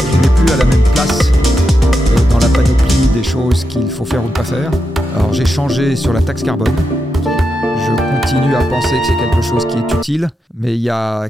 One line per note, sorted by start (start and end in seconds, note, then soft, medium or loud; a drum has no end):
0.00 3.10 D3 medium
0.00 0.21 A#3 loud
0.00 1.19 A#3 medium
0.00 0.21 F4 medium
0.00 1.17 F4 medium
0.00 0.21 A4 medium
0.00 1.19 A4 medium
0.00 0.21 D5 loud
0.00 shekere medium
0.12 0.20 F2 loud
0.12 0.23 F4 medium
0.12 closed hi-hat soft
0.12 high conga medium
0.12 shekere soft
0.23 0.58 A#3 medium
0.23 0.58 F4 medium
0.23 0.58 A4 medium
0.23 0.58 D5 loud
0.23 kick loud
0.23 closed hi-hat medium
0.23 muted conga medium
0.23 djembe slap medium
0.23 shekere medium
0.37 closed hi-hat soft
0.37 high conga loud
0.37 shekere soft
0.47 0.60 F4 medium
0.47 open hi-hat medium
0.47 mid tom medium
0.47 djembe slap medium
0.47 high conga medium
0.47 shekere medium
0.61 0.69 F1 loud
0.61 0.72 A#3 medium
0.61 0.72 F4 medium
0.61 0.72 A4 medium
0.61 0.72 D5 medium
0.61 cross-stick medium
0.61 muted conga soft
0.61 high conga medium
0.61 low conga medium
0.61 shekere soft
0.72 0.84 A4 loud
0.72 kick loud
0.72 closed hi-hat medium
0.72 shekere medium
0.85 0.96 A#3 medium
0.85 0.96 F4 medium
0.85 0.96 A4 medium
0.85 0.96 D5 medium
0.85 closed hi-hat soft
0.85 djembe tone medium
0.85 shekere soft
0.96 1.08 D4 medium
0.96 open hi-hat medium
0.96 muted conga medium
0.96 high conga loud
0.96 shekere medium
1.09 1.19 A#3 medium
1.09 1.19 F4 medium
1.09 1.19 A4 medium
1.09 1.19 D5 medium
1.09 closed hi-hat soft
1.09 djembe slap loud
1.09 shekere soft
1.20 1.46 C2 loud
1.20 3.13 A#3 medium
1.20 3.13 C4 medium
1.20 1.32 D4 medium
1.20 3.13 E4 medium
1.20 kick loud
1.20 cross-stick medium
1.20 closed hi-hat medium
1.20 shekere medium
1.33 closed hi-hat soft
1.33 djembe tone medium
1.33 shekere soft
1.44 1.54 A#1 medium
1.44 1.58 C4 medium
1.44 1.58 E4 medium
1.44 1.57 A#4 medium
1.44 1.58 D5 loud
1.44 open hi-hat medium
1.44 muted conga soft
1.44 high conga medium
1.44 shekere medium
1.57 1.68 G4 medium
1.57 closed hi-hat soft
1.57 djembe slap medium
1.57 djembe bass loud
1.57 shekere soft
1.69 kick loud
1.69 closed hi-hat medium
1.69 shekere soft
1.82 2.15 C4 loud
1.82 2.15 E4 medium
1.82 2.15 A#4 medium
1.82 2.15 D5 loud
1.82 1.93 D5 medium
1.82 kick medium
1.82 closed hi-hat soft
1.82 muted conga soft
1.82 low conga loud
1.82 shekere soft
1.93 cross-stick medium
1.93 open hi-hat medium
1.93 mid tom medium
1.93 shekere medium
2.06 2.14 G1 loud
2.06 2.16 E4 medium
2.06 closed hi-hat soft
2.06 high conga medium
2.06 shekere soft
2.16 2.39 C4 medium
2.16 2.39 E4 medium
2.16 2.39 A#4 medium
2.16 2.39 D5 medium
2.16 kick loud
2.16 closed hi-hat medium
2.16 mid tom medium
2.16 djembe slap medium
2.16 muted conga medium
2.16 djembe tone medium
2.16 shekere soft
2.30 closed hi-hat soft
2.30 djembe bass loud
2.30 shekere soft
2.41 2.96 C2 medium
2.41 2.52 C4 loud
2.41 2.53 C4 medium
2.41 2.52 E4 medium
2.41 2.51 A#4 medium
2.41 2.51 D5 loud
2.41 open hi-hat medium
2.41 mid tom loud
2.41 high conga medium
2.41 shekere medium
2.54 2.73 C4 medium
2.54 2.73 E4 medium
2.54 2.73 A#4 medium
2.54 2.73 D5 medium
2.54 cross-stick medium
2.54 closed hi-hat soft
2.54 muted conga soft
2.54 djembe tone medium
2.54 shekere soft
2.65 2.73 E4 medium
2.65 kick loud
2.65 closed hi-hat medium
2.65 low conga medium
2.65 shekere medium
2.78 2.97 C4 medium
2.78 2.85 E4 medium
2.78 2.97 E4 medium
2.78 2.97 A#4 medium
2.78 2.97 D5 loud
2.78 closed hi-hat soft
2.78 djembe slap medium
2.78 djembe tone medium
2.78 high conga medium
2.78 shekere soft
2.89 3.02 C4 medium
2.89 open hi-hat medium
2.89 muted conga medium
2.89 high conga medium
2.89 djembe tone medium
2.89 shekere medium
3.03 3.11 G1 medium
3.03 closed hi-hat soft
3.03 shekere soft
3.14 10.04 D3 medium
3.14 6.97 F3 medium
3.14 6.97 C4 medium
3.14 6.97 G4 medium
3.14 5.06 E5 medium
3.27 djembe tone medium
3.38 3.51 C4 medium
3.38 3.51 E4 medium
3.38 3.51 F4 medium
3.38 3.51 G4 medium
3.38 3.51 D5 medium
3.51 djembe slap medium
3.51 djembe bass medium
3.75 4.08 C4 medium
3.75 4.08 E4 medium
3.75 4.08 F4 medium
3.75 4.08 G4 medium
3.75 4.08 D5 loud
4.11 4.45 C4 medium
4.11 4.45 E4 medium
4.11 4.45 F4 medium
4.11 4.45 G4 medium
4.11 4.45 D5 medium
4.11 djembe slap medium
4.35 djembe slap medium
4.48 4.59 C4 medium
4.48 4.59 E4 medium
4.48 4.59 F4 medium
4.48 4.59 G4 medium
4.48 4.59 D5 medium
4.72 4.83 C4 medium
4.72 4.83 E4 medium
4.72 4.83 F4 medium
4.72 4.83 G4 medium
4.72 4.83 D5 medium
4.72 djembe tone medium
4.96 5.07 C4 medium
4.96 5.07 E4 medium
4.96 5.07 F4 medium
4.96 5.07 G4 medium
4.96 5.07 D5 medium
4.96 djembe slap loud
5.07 8.91 D4 medium
5.20 djembe tone medium
5.32 5.45 C4 medium
5.32 5.45 E4 medium
5.32 5.45 F4 medium
5.32 5.45 G4 medium
5.32 5.45 D5 medium
5.45 djembe slap medium
5.45 djembe bass medium
5.69 6.02 C4 medium
5.69 6.02 E4 medium
5.69 6.02 F4 medium
5.69 6.02 G4 medium
5.69 6.02 D5 loud
6.04 6.39 C4 medium
6.04 6.39 E4 medium
6.04 6.39 F4 medium
6.04 6.39 G4 medium
6.04 6.39 D5 medium
6.04 djembe tone medium
6.18 djembe bass medium
6.42 6.53 C4 medium
6.42 6.53 E4 medium
6.42 6.53 F4 medium
6.42 6.53 G4 medium
6.42 6.53 D5 medium
6.66 6.77 C4 medium
6.66 6.77 E4 medium
6.66 6.77 F4 medium
6.66 6.77 G4 medium
6.66 6.77 D5 medium
6.66 djembe slap medium
6.66 djembe tone medium
6.77 djembe tone medium
6.90 7.00 C4 medium
6.90 7.00 E4 medium
6.90 7.00 F4 medium
6.90 7.00 G4 medium
6.90 7.00 D5 medium
7.01 10.04 A#3 medium
7.01 10.04 F4 medium
7.14 djembe tone medium
7.25 7.38 A#3 medium
7.25 7.38 F4 medium
7.25 7.38 A4 medium
7.25 7.38 D5 loud
7.25 8.00 A5 medium
7.39 djembe slap medium
7.39 djembe bass medium
7.63 7.95 A#3 medium
7.63 7.95 F4 medium
7.63 7.95 A4 medium
7.63 7.95 D5 loud
7.98 8.32 A#3 medium
7.98 8.32 F4 medium
7.98 8.32 A4 medium
7.98 8.32 D5 medium
7.98 8.48 G5 medium
7.98 djembe slap medium
8.23 djembe slap loud
8.35 8.46 A#3 medium
8.35 8.46 F4 medium
8.35 8.46 A4 medium
8.35 8.46 D5 medium
8.46 8.70 A5 loud
8.60 8.70 A#3 medium
8.60 8.70 F4 medium
8.60 8.70 A4 medium
8.60 8.70 D5 medium
8.60 djembe tone medium
8.71 9.39 A#5 loud
8.84 8.94 A#3 medium
8.84 8.94 F4 medium
8.84 8.94 A4 medium
8.84 8.94 D5 medium
8.84 djembe slap loud
8.95 10.04 E5 medium
9.08 djembe tone medium
9.19 9.32 A#3 medium
9.19 9.32 F4 medium
9.19 9.32 A4 medium
9.19 9.32 D5 loud
9.32 djembe slap medium
9.32 djembe bass medium
9.56 9.89 A#3 medium
9.56 9.89 F4 medium
9.56 9.89 A4 medium
9.56 9.89 D5 loud
9.91 10.04 A#3 medium
9.91 10.04 F4 medium
9.91 10.04 A4 medium
9.91 10.04 D5 medium
9.91 djembe slap medium
9.91 djembe tone medium